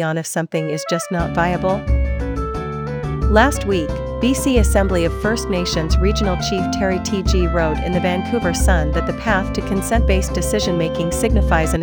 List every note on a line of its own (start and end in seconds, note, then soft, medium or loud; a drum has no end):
0.54 0.84 C#5 medium
0.86 1.04 E5 medium
1.03 1.89 D5 medium
1.19 1.77 D2 medium
1.19 1.84 D3 medium
1.19 1.48 F#3 medium
1.19 1.48 C#4 medium
1.19 1.48 E4 medium
1.19 1.51 F#4 medium
1.19 1.52 A4 medium
1.19 1.52 C#5 medium
1.19 1.53 D5 medium
1.19 pandeiro medium
1.19 shaker medium
1.19 surdo medium
1.37 pandeiro soft
1.37 shaker soft
1.37 surdo soft
1.52 1.81 F#3 soft
1.52 1.81 C#4 soft
1.52 1.81 E4 medium
1.52 1.68 F#4 medium
1.52 1.68 A4 medium
1.52 1.68 C#5 medium
1.52 1.69 D5 medium
1.52 pandeiro medium
1.52 shaker medium
1.69 1.78 F#4 medium
1.69 1.79 A4 medium
1.69 1.79 C#5 medium
1.69 1.79 D5 medium
1.69 pandeiro medium
1.69 shaker medium
1.86 2.44 A1 medium
1.86 2.51 A2 soft
1.86 2.07 F#3 medium
1.86 2.07 C#4 medium
1.86 2.07 E4 medium
1.86 2.20 C#5 medium
1.86 pandeiro medium
1.86 shaker medium
1.86 surdo medium
2.04 2.19 A4 medium
2.04 2.19 C#5 medium
2.04 2.19 D5 medium
2.04 pandeiro soft
2.04 shaker soft
2.19 2.40 F#3 medium
2.19 2.40 C#4 medium
2.19 2.40 E4 medium
2.19 2.35 F#4 soft
2.19 2.36 A4 soft
2.19 2.36 B4 medium
2.19 2.36 C#5 soft
2.19 2.35 D5 soft
2.19 pandeiro medium
2.19 shaker medium
2.36 2.89 A4 medium
2.36 2.53 A4 soft
2.36 2.53 C#5 soft
2.36 2.52 D5 soft
2.36 pandeiro medium
2.36 shaker medium
2.36 surdo soft
2.54 2.97 D2 medium
2.54 3.18 D3 soft
2.54 2.85 F#3 medium
2.54 2.86 E4 medium
2.54 2.85 F#4 medium
2.54 2.86 A4 medium
2.54 2.87 C#5 medium
2.54 2.87 D5 medium
2.54 pandeiro medium
2.54 shaker medium
2.54 surdo medium
2.72 pandeiro soft
2.72 shaker soft
2.86 3.01 F#4 soft
2.86 3.02 A4 soft
2.86 3.05 B4 medium
2.86 3.02 C#5 soft
2.86 3.03 D5 soft
2.86 pandeiro medium
3.03 3.18 D2 medium
3.03 3.49 F#3 medium
3.03 3.49 C#4 medium
3.03 3.49 E4 medium
3.03 3.13 F#4 medium
3.03 3.21 G4 medium
3.03 3.13 A4 medium
3.03 3.13 C#5 medium
3.03 3.13 D5 medium
3.03 pandeiro medium
3.03 shaker medium
3.03 surdo soft
3.21 3.79 G2 medium
3.21 3.85 A2 soft
3.21 3.53 A4 medium
3.21 pandeiro medium
3.21 shaker medium
3.21 surdo medium
3.39 3.54 A4 soft
3.39 3.55 C#5 soft
3.39 3.54 D5 soft
3.39 pandeiro soft
3.39 shaker soft
3.53 3.76 F#3 medium
3.53 3.76 C#4 medium
3.53 3.76 E4 medium
3.53 3.70 F#4 medium
3.53 3.71 A4 medium
3.53 3.63 C#5 medium
3.53 3.70 C#5 medium
3.53 3.69 D5 medium
3.53 pandeiro medium
3.71 3.88 A4 soft
3.71 4.58 C5 medium
3.71 3.87 C#5 soft
3.71 3.87 D5 soft
3.71 pandeiro medium
3.71 shaker medium
3.71 surdo soft
3.88 4.46 C2 medium
3.88 4.53 C3 medium
3.88 4.20 A#3 medium
3.88 4.20 D4 medium
3.88 4.20 E4 medium
3.88 4.21 E4 medium
3.88 4.21 A#4 medium
3.88 4.21 C5 medium
3.88 4.22 E5 medium
3.88 pandeiro medium
3.88 shaker medium
3.88 surdo medium
4.06 pandeiro soft
4.06 shaker soft
4.06 surdo soft
4.21 4.36 E4 soft
4.21 4.37 A#4 medium
4.21 4.37 C5 medium
4.21 4.38 E5 soft
4.21 pandeiro medium
4.38 4.84 A#3 medium
4.38 4.84 D4 medium
4.38 4.48 E4 medium
4.38 4.84 E4 medium
4.38 4.48 A#4 medium
4.38 4.48 C5 medium
4.38 4.48 E5 medium
4.38 pandeiro medium
4.38 shaker medium
4.56 5.14 G2 medium
4.56 5.20 G3 medium
4.56 4.91 A#4 medium
4.56 pandeiro medium
4.56 shaker medium
4.56 surdo loud
4.74 4.89 A#4 medium
4.74 4.89 C5 medium
4.74 4.89 E5 medium
4.74 pandeiro soft
4.74 shaker soft
4.89 5.10 A#3 medium
4.89 5.10 D4 medium
4.89 5.05 E4 soft
4.89 5.10 E4 medium
4.89 5.07 A4 medium
4.89 5.05 A#4 soft
4.89 5.05 C5 soft
4.89 5.04 E5 medium
4.89 pandeiro medium
5.05 5.57 G4 medium
5.05 5.23 A#4 soft
5.05 5.22 C5 soft
5.05 5.22 E5 soft
5.05 pandeiro medium
5.05 shaker medium
5.05 surdo soft
5.23 5.67 C2 medium
5.23 5.88 C3 soft
5.23 5.69 A#3 medium
5.23 5.69 D4 medium
5.23 5.56 E4 medium
5.23 5.69 E4 medium
5.23 5.56 A#4 medium
5.23 5.57 C5 medium
5.23 5.57 E5 medium
5.23 pandeiro medium
5.23 shaker medium
5.23 surdo medium
5.41 pandeiro soft
5.41 shaker soft
5.56 5.72 E4 soft
5.56 5.75 A4 medium
5.56 5.72 A#4 soft
5.56 5.72 C5 medium
5.56 5.72 E5 medium
5.56 pandeiro medium
5.72 5.88 C2 medium
5.72 6.18 A#3 medium
5.72 6.19 D4 medium
5.72 5.83 E4 medium
5.72 6.19 E4 medium
5.72 5.93 F#4 medium
5.72 5.83 A#4 medium
5.72 5.83 C5 medium
5.72 5.83 E5 medium
5.72 pandeiro medium
5.72 shaker medium
5.72 surdo soft
5.90 6.49 D2 medium
5.90 6.55 G3 medium
5.90 6.25 E5 loud
5.90 pandeiro medium
5.90 shaker medium
5.90 surdo loud
6.08 6.22 A#4 soft
6.08 6.23 C5 soft
6.08 6.24 E5 medium
6.08 pandeiro soft
6.08 shaker soft
6.23 6.53 A#3 medium
6.23 6.53 D4 medium
6.23 6.39 E4 medium
6.23 6.53 E4 medium
6.23 6.40 A#4 medium
6.23 6.40 C5 medium
6.23 6.38 E5 medium
6.23 6.41 G5 medium
6.23 pandeiro medium
6.23 shaker medium
6.23 surdo soft
6.39 6.57 A#4 soft
6.39 6.57 C5 soft
6.39 6.56 E5 medium
6.39 6.98 F5 loud
6.39 pandeiro medium
6.39 shaker medium
6.39 surdo soft
6.58 7.16 F2 medium
6.58 7.23 F3 medium
6.58 6.78 A3 medium
6.58 6.78 C4 medium
6.58 6.79 E4 medium
6.58 6.89 F4 medium
6.58 6.90 A4 medium
6.58 6.91 C5 medium
6.58 pandeiro medium
6.58 shaker medium
6.58 surdo medium
6.75 pandeiro soft
6.75 shaker soft
6.75 surdo soft
6.91 7.54 A3 medium
6.91 7.54 C4 medium
6.91 7.54 E4 medium
6.91 7.06 F4 soft
6.91 7.07 A4 soft
6.91 7.07 C5 medium
6.91 7.07 E5 medium
6.91 pandeiro medium
7.07 7.17 F4 medium
7.07 7.17 A4 medium
7.07 7.17 C5 medium
7.07 7.18 E5 medium
7.07 pandeiro medium
7.07 shaker medium
7.25 7.83 C2 medium
7.25 7.90 C3 medium
7.25 7.34 E5 medium
7.25 pandeiro medium
7.25 shaker medium
7.25 surdo loud
7.33 7.42 D5 medium
7.41 7.59 C5 medium
7.41 7.62 E5 medium
7.41 7.58 E5 medium
7.41 pandeiro soft
7.41 shaker soft
7.45 7.59 A4 medium
7.58 7.79 A3 medium
7.58 7.79 C4 medium
7.58 7.79 E4 medium
7.58 7.75 F4 soft
7.58 7.75 A4 soft
7.58 7.74 C5 soft
7.58 7.73 E5 medium
7.58 7.77 A5 loud
7.58 pandeiro medium
7.74 7.92 A4 soft
7.74 7.91 C5 soft
7.74 7.91 E5 soft
7.74 8.62 G5 loud
7.74 pandeiro medium
7.74 shaker medium
7.74 surdo soft
7.93 8.36 F2 medium
7.93 8.57 F3 medium
7.93 8.38 A3 medium
7.93 8.38 C4 medium
7.93 8.39 E4 medium
7.93 8.25 F4 medium
7.93 8.26 A4 medium
7.93 8.27 C5 medium
7.93 8.27 E5 medium
7.93 pandeiro medium
7.93 shaker medium
7.93 surdo medium
8.11 pandeiro soft
8.11 shaker soft
8.25 8.41 F4 soft
8.25 8.41 A4 soft
8.25 8.42 C5 medium
8.25 8.42 E5 soft
8.25 pandeiro medium
8.25 shaker medium
8.41 8.57 F2 medium
8.41 8.88 A3 medium
8.41 8.88 C4 medium
8.41 8.89 E4 medium
8.41 8.52 F4 medium
8.41 8.52 A4 medium
8.41 8.53 C5 medium
8.41 8.53 E5 medium
8.41 pandeiro medium
8.41 shaker medium
8.41 surdo soft
8.60 9.18 B1 medium
8.60 8.93 C5 medium
8.60 pandeiro medium
8.60 shaker medium
8.60 surdo loud
8.77 8.92 A4 soft
8.77 8.93 C5 soft
8.77 8.93 E5 soft
8.77 pandeiro soft
8.77 shaker soft
8.93 9.16 A3 medium
8.93 9.16 C4 medium
8.93 9.16 E4 medium
8.93 9.09 F4 medium
8.93 9.09 A4 medium
8.93 9.10 C5 medium
8.93 9.12 E5 medium
8.93 9.08 E5 medium
8.93 pandeiro medium
9.09 9.26 A4 soft
9.09 9.27 C5 soft
9.09 9.95 D5 medium
9.09 9.26 E5 soft
9.09 pandeiro medium
9.09 shaker medium
9.09 surdo soft
9.27 9.85 A1 medium
9.27 9.92 A3 medium
9.27 9.57 C4 medium
9.27 9.57 G4 medium
9.27 9.59 A4 medium
9.27 9.57 B4 medium
9.27 9.60 C5 medium
9.27 9.60 E5 medium
9.27 9.61 G5 medium
9.27 pandeiro medium
9.27 shaker medium
9.27 surdo medium
9.45 pandeiro soft
9.45 shaker soft
9.45 surdo soft
9.60 10.24 C4 medium
9.60 10.24 G4 medium
9.60 9.75 A4 soft
9.60 10.24 B4 medium
9.60 9.76 C5 medium
9.60 9.76 E5 medium
9.60 9.76 G5 medium
9.60 pandeiro medium
9.60 shaker medium
9.76 9.86 A4 medium
9.76 9.87 C5 medium
9.76 9.87 E5 medium
9.76 9.87 G5 medium
9.76 pandeiro medium
9.76 shaker medium
9.95 10.53 C#2 medium
9.95 10.60 E3 medium
9.95 10.21 C5 medium
9.95 pandeiro medium
9.95 shaker medium
9.95 surdo medium
10.11 10.27 C5 medium
10.11 10.28 E5 medium
10.11 10.27 G5 medium
10.11 pandeiro soft
10.11 shaker soft
10.23 10.30 D5 medium
10.28 10.57 C4 medium
10.28 10.58 G4 medium
10.28 10.44 A4 soft
10.28 10.58 B4 medium
10.28 10.44 C5 soft
10.28 11.30 C5 loud
10.28 10.43 E5 soft
10.28 10.42 G5 soft
10.28 pandeiro medium
10.28 shaker medium
10.43 10.61 C5 soft
10.43 10.61 E5 soft
10.43 10.60 G5 soft
10.43 pandeiro medium
10.43 shaker medium
10.43 surdo soft
10.61 11.06 D2 medium
10.61 11.27 D3 medium
10.61 11.08 C4 soft
10.61 10.94 F#4 medium
10.61 11.09 F#4 medium
10.61 10.94 A4 medium
10.61 10.95 C5 medium
10.61 10.96 D5 medium
10.61 pandeiro medium
10.61 shaker medium
10.61 surdo medium
10.80 pandeiro soft
10.80 shaker soft
10.95 11.10 F#4 soft
10.95 11.11 A4 soft
10.95 11.11 C5 soft
10.95 11.12 D5 medium
10.95 pandeiro medium
11.12 11.27 D2 medium
11.12 11.58 C4 medium
11.12 11.22 F#4 medium
11.12 11.58 F#4 medium
11.12 11.22 A4 medium
11.12 11.58 B4 medium
11.12 11.22 C5 medium
11.12 11.22 D5 medium
11.12 pandeiro medium
11.12 shaker medium
11.12 surdo soft
11.30 11.59 D2 medium
11.30 11.76 A2 medium
11.30 11.62 C5 medium
11.30 pandeiro medium
11.30 shaker medium
11.30 surdo loud
11.47 11.62 A4 soft
11.47 11.63 C5 soft
11.47 11.63 D5 soft
11.47 pandeiro soft
11.47 shaker soft
11.62 11.76 B1 medium
11.62 11.74 C4 medium
11.62 11.76 F#4 medium
11.62 11.74 F#4 medium
11.62 11.76 A4 medium
11.62 11.74 B4 medium
11.62 11.76 C5 medium
11.62 11.76 D5 medium
11.62 11.71 E5 medium
11.62 pandeiro medium
11.62 shaker medium
11.62 surdo soft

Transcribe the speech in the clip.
on if something is just not viable? Last week, BC Assembly of First Nations Regional Chief Terry Teegee wrote in the Vancouver Sun that the path to consent based decision making signifies an